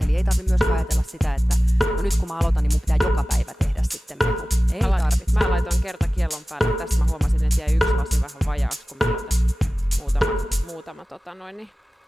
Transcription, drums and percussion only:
0.01 kick, cabasa
0.18 cabasa
0.31 open hi-hat, cabasa
0.48 cabasa
0.61 kick, cross-stick, cabasa
0.78 cabasa
0.91 open hi-hat, cabasa
1.08 cabasa
1.21 kick, cabasa
1.38 cabasa
1.51 open hi-hat, cabasa
1.68 cabasa
1.81 kick, cross-stick, cabasa
1.98 cabasa
2.11 open hi-hat, cabasa
2.28 cabasa
2.41 kick, cabasa
2.58 cabasa
2.71 open hi-hat, cabasa
2.88 cabasa
3.00 kick, cross-stick, cabasa
3.18 cabasa
3.31 open hi-hat, cabasa
3.48 cabasa
3.61 kick, cabasa
3.78 cabasa
3.90 open hi-hat, cabasa
4.08 cabasa
4.21 kick, cross-stick, cabasa
4.38 cabasa
4.51 open hi-hat, cabasa
4.68 cabasa
4.81 kick, cabasa
4.98 cabasa
5.11 open hi-hat, cabasa
5.28 cabasa
5.41 kick, cross-stick, cabasa
5.58 cabasa
5.71 open hi-hat, cabasa
5.88 cabasa
6.01 kick, cabasa
6.18 cabasa
6.31 open hi-hat, cabasa
6.48 cabasa
6.61 kick, cross-stick, cabasa
6.78 cabasa
6.91 open hi-hat, cabasa
7.08 cabasa
7.21 kick, cabasa
7.38 cabasa
7.51 open hi-hat, cabasa
7.68 cabasa
7.81 kick, cross-stick, cabasa
7.98 cabasa
8.11 open hi-hat, cabasa
8.28 cabasa
8.41 kick, cabasa
8.58 cabasa
8.71 open hi-hat, cabasa
8.88 cabasa
9.01 kick, cross-stick, cabasa
9.18 cabasa
9.31 open hi-hat, cabasa
9.48 cabasa
9.61 kick, cabasa
9.78 cabasa
9.91 open hi-hat, cabasa
10.09 cabasa
10.21 kick, cross-stick, cabasa
10.39 cabasa
10.52 open hi-hat, cabasa
10.69 cabasa

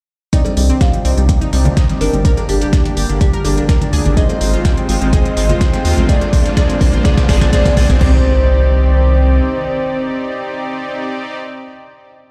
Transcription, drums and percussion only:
0.33 kick, closed hi-hat, tambourine
0.45 closed hi-hat, cowbell
0.57 open hi-hat, tambourine
0.69 closed hi-hat
0.81 kick, snare, closed hi-hat, tambourine
0.93 closed hi-hat
1.05 open hi-hat, tambourine
1.18 closed hi-hat
1.29 kick, closed hi-hat, tambourine
1.41 closed hi-hat
1.53 snare, open hi-hat, tambourine
1.65 closed hi-hat, high conga
1.77 kick, snare, closed hi-hat, tambourine
1.89 snare, closed hi-hat
2.01 snare, open hi-hat, tambourine
2.13 closed hi-hat, high conga
2.25 kick, closed hi-hat, tambourine
2.37 closed hi-hat, cowbell
2.49 open hi-hat, tambourine
2.61 closed hi-hat
2.73 kick, snare, closed hi-hat, tambourine
2.85 closed hi-hat
2.97 open hi-hat, tambourine
3.09 closed hi-hat
3.21 kick, closed hi-hat, tambourine, high conga
3.33 closed hi-hat
3.45 open hi-hat, tambourine, cowbell
3.57 closed hi-hat
3.69 kick, snare, closed hi-hat, tambourine
3.81 closed hi-hat, high conga
3.93 open hi-hat, tambourine
4.05 closed hi-hat, high conga
4.17 kick, closed hi-hat, tambourine
4.29 closed hi-hat, cowbell
4.41 open hi-hat, tambourine
4.54 closed hi-hat
4.65 kick, snare, closed hi-hat, tambourine
4.77 closed hi-hat
4.89 open hi-hat, tambourine
5.01 closed hi-hat
5.13 kick, closed hi-hat, tambourine
5.25 closed hi-hat
5.37 snare, open hi-hat, tambourine
5.49 closed hi-hat, high conga
5.61 kick, snare, closed hi-hat, tambourine
5.73 snare, closed hi-hat
5.85 snare, open hi-hat, tambourine
5.97 high conga
6.09 kick, closed hi-hat, tambourine
6.21 closed hi-hat, cowbell
6.33 kick, open hi-hat, tambourine
6.45 closed hi-hat
6.57 kick, snare, closed hi-hat, tambourine
6.70 closed hi-hat
6.81 kick, open hi-hat, tambourine
6.93 closed hi-hat
7.05 kick, snare, closed hi-hat, tambourine, high conga
7.17 kick, snare, closed hi-hat, tambourine
7.28 kick, snare, open hi-hat, tambourine, cowbell
7.41 kick, snare, closed hi-hat, tambourine
7.53 kick, closed hi-hat, tambourine
7.66 kick, closed hi-hat, tambourine, high conga
7.77 kick, open hi-hat
7.90 kick, closed hi-hat, tambourine, high conga
8.01 kick, crash

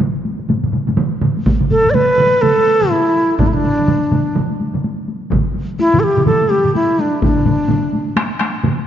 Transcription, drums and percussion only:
0.00 taiko low-mid, taiko mid, taiko high
0.25 taiko high
0.39 taiko high
0.49 taiko low-mid, taiko mid, taiko high
0.63 taiko low-mid, taiko mid
0.73 taiko low-mid, taiko mid, taiko high
0.87 taiko low-mid, taiko mid, taiko high
0.97 taiko low-mid, taiko mid, taiko high
1.21 taiko low-mid, taiko mid, taiko high
1.37 taiko high
1.46 taiko, taiko low-mid, taiko mid, taiko high
1.61 taiko low-mid, taiko mid, taiko high
1.71 taiko low-mid, taiko mid, taiko high
1.84 taiko low-mid, taiko mid
1.94 taiko low-mid, taiko mid, taiko high
2.09 taiko high
2.18 taiko low-mid, taiko mid, taiko high
2.33 taiko high
2.43 taiko low-mid, taiko mid, taiko high
2.57 taiko high
2.67 taiko high
2.81 taiko low-mid, taiko mid, taiko high
2.92 taiko high
3.06 taiko high
3.16 taiko high
3.30 taiko high
3.39 taiko, taiko low-mid, taiko mid, taiko high
3.54 taiko low-mid, taiko mid
3.64 taiko low-mid, taiko mid, taiko high
3.78 taiko low-mid, taiko mid, taiko high
3.88 taiko low-mid, taiko mid, taiko high
4.11 taiko low-mid, taiko mid, taiko high
4.27 taiko high
4.35 taiko low-mid, taiko mid, taiko high
4.50 taiko high
4.60 taiko high
4.74 taiko low-mid, taiko mid, taiko high
4.84 taiko high
4.98 taiko high
5.08 taiko high
5.22 taiko high
5.31 taiko, taiko low-mid, taiko mid, taiko high
5.46 taiko high
5.55 taiko high
5.70 taiko high
5.79 taiko high
5.94 taiko low-mid, taiko mid, taiko high
6.17 taiko low-mid, taiko mid, taiko high
6.26 taiko low-mid, taiko mid, taiko high
6.42 taiko high
6.51 taiko high
6.64 taiko low-mid, taiko mid, taiko high
6.75 taiko high
6.90 taiko high
6.99 taiko high
7.13 taiko high
7.22 taiko, taiko low-mid, taiko mid, taiko high
7.36 taiko low-mid, taiko mid
7.45 taiko low-mid, taiko mid, taiko high
7.59 taiko high
7.69 taiko low-mid, taiko mid, taiko high
7.83 taiko high
7.93 taiko high
8.07 taiko high
8.16 taiko rim, taiko high
8.40 taiko rim, taiko high
8.55 taiko high
8.63 taiko low-mid, taiko mid, taiko high
8.79 taiko high

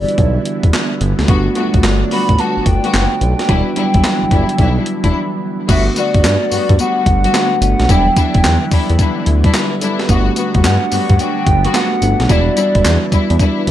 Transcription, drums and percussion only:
0.08 closed hi-hat
0.18 kick, closed hi-hat
0.45 closed hi-hat
0.63 kick, closed hi-hat
0.73 snare, clap, closed hi-hat
1.01 closed hi-hat
1.19 snare, closed hi-hat
1.28 kick, closed hi-hat
1.55 closed hi-hat
1.74 kick, closed hi-hat
1.83 snare, clap, closed hi-hat
2.11 open hi-hat
2.29 kick, closed hi-hat
2.39 closed hi-hat
2.66 kick, closed hi-hat
2.84 closed hi-hat
2.94 snare, clap, closed hi-hat
3.21 closed hi-hat
3.39 snare, closed hi-hat
3.49 kick, closed hi-hat
3.76 closed hi-hat
3.94 kick, closed hi-hat
4.04 snare, clap, closed hi-hat
4.31 kick, closed hi-hat
4.49 closed hi-hat
4.58 kick, closed hi-hat
4.86 closed hi-hat
5.04 kick, closed hi-hat
5.69 kick, closed hi-hat, crash, tambourine
5.96 closed hi-hat, tambourine
6.14 kick, closed hi-hat
6.24 snare, clap, closed hi-hat, tambourine
6.51 open hi-hat, tambourine
6.69 kick, closed hi-hat
6.79 closed hi-hat, tambourine
7.06 kick, closed hi-hat
7.24 closed hi-hat
7.34 snare, clap, closed hi-hat, tambourine
7.62 closed hi-hat, tambourine
7.80 snare, closed hi-hat
7.89 kick, closed hi-hat, tambourine
8.16 kick, closed hi-hat, tambourine
8.34 kick, closed hi-hat
8.44 snare, clap, closed hi-hat, tambourine
8.71 kick, open hi-hat, tambourine
8.89 closed hi-hat
8.99 kick, closed hi-hat, tambourine
9.26 closed hi-hat
9.44 kick, closed hi-hat
9.54 snare, clap, closed hi-hat, tambourine
9.81 closed hi-hat, tambourine
9.99 snare, closed hi-hat
10.09 kick, closed hi-hat, tambourine
10.36 closed hi-hat, tambourine
10.54 kick, closed hi-hat
10.64 snare, clap, closed hi-hat, tambourine
10.92 open hi-hat, tambourine
11.09 kick, closed hi-hat
11.19 closed hi-hat, tambourine
11.47 kick, closed hi-hat
11.65 closed hi-hat
11.74 snare, clap, closed hi-hat, tambourine
12.02 closed hi-hat, tambourine
12.20 snare, closed hi-hat
12.29 kick, closed hi-hat, tambourine
12.57 closed hi-hat, tambourine
12.75 kick, closed hi-hat
12.85 snare, clap, closed hi-hat, tambourine
13.12 kick, closed hi-hat, tambourine
13.30 closed hi-hat
13.40 kick, closed hi-hat, tambourine

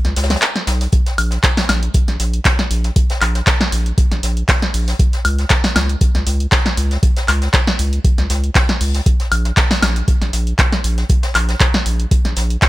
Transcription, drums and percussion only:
0.05 snare, closed hi-hat
0.16 snare, closed hi-hat, open hi-hat
0.23 snare, closed hi-hat
0.30 snare, closed hi-hat
0.36 snare, closed hi-hat
0.42 snare, clap, closed hi-hat
0.56 snare, closed hi-hat
0.67 snare, closed hi-hat, open hi-hat
0.81 snare, open hi-hat
0.92 kick, closed hi-hat
1.06 snare, closed hi-hat
1.18 closed hi-hat, open hi-hat, high woodblock
1.31 snare, closed hi-hat
1.43 kick, snare, clap, closed hi-hat
1.57 snare, open hi-hat
1.69 snare, closed hi-hat, open hi-hat, high woodblock
1.83 closed hi-hat
1.94 kick, closed hi-hat
2.08 snare, closed hi-hat
2.20 snare, closed hi-hat, open hi-hat
2.33 closed hi-hat
2.45 kick, snare, clap, closed hi-hat
2.59 snare, closed hi-hat
2.71 closed hi-hat, open hi-hat
2.84 snare, closed hi-hat
2.96 kick, closed hi-hat
3.10 snare, closed hi-hat
3.21 clap, closed hi-hat, open hi-hat, high woodblock
3.35 snare, closed hi-hat
3.47 kick, snare, clap, closed hi-hat
3.61 snare, closed hi-hat
3.72 closed hi-hat, open hi-hat
3.86 closed hi-hat
3.98 kick, closed hi-hat
4.12 snare, closed hi-hat
4.23 snare, closed hi-hat, open hi-hat
4.37 closed hi-hat
4.48 kick, snare, clap, closed hi-hat
4.62 snare, closed hi-hat
4.74 open hi-hat
4.88 snare, open hi-hat
4.99 kick, closed hi-hat
5.13 snare, closed hi-hat
5.25 closed hi-hat, open hi-hat, high woodblock
5.39 snare, closed hi-hat
5.49 kick, snare, clap, closed hi-hat
5.64 snare, open hi-hat
5.76 snare, closed hi-hat, open hi-hat, high woodblock
5.89 closed hi-hat
6.01 kick, closed hi-hat
6.15 snare, closed hi-hat
6.26 snare, closed hi-hat, open hi-hat
6.40 closed hi-hat
6.51 kick, snare, clap, closed hi-hat
6.65 snare, closed hi-hat
6.77 closed hi-hat, open hi-hat
6.91 snare, closed hi-hat
7.03 kick, closed hi-hat
7.17 snare, closed hi-hat
7.28 clap, closed hi-hat, open hi-hat, high woodblock
7.42 snare, closed hi-hat
7.53 kick, snare, clap, closed hi-hat
7.67 snare, closed hi-hat
7.79 closed hi-hat, open hi-hat
7.93 closed hi-hat
8.04 kick, closed hi-hat
8.18 snare, closed hi-hat
8.30 snare, closed hi-hat, open hi-hat
8.44 closed hi-hat
8.55 kick, snare, clap, closed hi-hat
8.69 snare, closed hi-hat
8.81 open hi-hat
8.95 snare, open hi-hat
9.06 kick, closed hi-hat
9.20 snare, closed hi-hat
9.32 closed hi-hat, open hi-hat, high woodblock
9.45 snare, closed hi-hat
9.57 kick, snare, clap, closed hi-hat
9.71 snare, open hi-hat
9.82 snare, closed hi-hat, open hi-hat, high woodblock
9.96 closed hi-hat
10.08 kick, closed hi-hat
10.22 snare, closed hi-hat
10.33 snare, closed hi-hat, open hi-hat
10.47 closed hi-hat
10.58 kick, snare, clap, closed hi-hat
10.72 snare, closed hi-hat
10.84 closed hi-hat, open hi-hat
10.98 snare, closed hi-hat
11.09 kick, closed hi-hat
11.23 snare, closed hi-hat
11.35 clap, closed hi-hat, open hi-hat, high woodblock
11.49 snare, closed hi-hat
11.60 kick, snare, clap, closed hi-hat
11.74 snare, closed hi-hat
11.86 closed hi-hat, open hi-hat
12.00 closed hi-hat
12.11 kick, closed hi-hat
12.25 snare, closed hi-hat
12.36 snare, closed hi-hat, open hi-hat
12.50 closed hi-hat
12.62 kick, snare, clap, closed hi-hat

